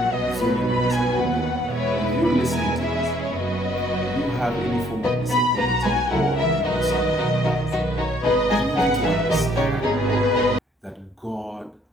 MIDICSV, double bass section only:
0, 0, Header, 1, 2, 480
1, 0, Start_track
1, 0, Key_signature, 5, "major"
1, 0, Tempo, 529568
1, 124, Time_signature, 3, 2, 24, 8
1, 2044, Tempo, 553506
1, 4924, Tempo, 531444
1, 9448, End_track
2, 0, Start_track
2, 0, Title_t, "Double bass section"
2, 0, Program_c, 0, 48
2, 0, Note_on_c, 0, 34, 64
2, 122, Note_on_c, 0, 35, 67
2, 124, Note_off_c, 0, 34, 0
2, 1061, Note_off_c, 0, 35, 0
2, 1082, Note_on_c, 0, 39, 62
2, 1558, Note_on_c, 0, 28, 65
2, 1559, Note_off_c, 0, 39, 0
2, 2968, Note_off_c, 0, 28, 0
2, 3005, Note_on_c, 0, 30, 55
2, 4254, Note_off_c, 0, 30, 0
2, 4457, Note_on_c, 0, 35, 73
2, 4870, Note_off_c, 0, 35, 0
2, 4927, Note_on_c, 0, 35, 74
2, 5353, Note_off_c, 0, 35, 0
2, 5412, Note_on_c, 0, 37, 73
2, 5835, Note_off_c, 0, 37, 0
2, 5889, Note_on_c, 0, 35, 73
2, 6314, Note_off_c, 0, 35, 0
2, 6371, Note_on_c, 0, 35, 77
2, 6795, Note_off_c, 0, 35, 0
2, 6850, Note_on_c, 0, 35, 72
2, 7274, Note_off_c, 0, 35, 0
2, 7332, Note_on_c, 0, 32, 80
2, 7751, Note_off_c, 0, 32, 0
2, 7809, Note_on_c, 0, 32, 81
2, 8234, Note_off_c, 0, 32, 0
2, 8292, Note_on_c, 0, 34, 81
2, 8713, Note_off_c, 0, 34, 0
2, 8769, Note_on_c, 0, 32, 91
2, 9191, Note_off_c, 0, 32, 0
2, 9250, Note_on_c, 0, 32, 91
2, 9448, Note_off_c, 0, 32, 0
2, 9448, End_track
0, 0, End_of_file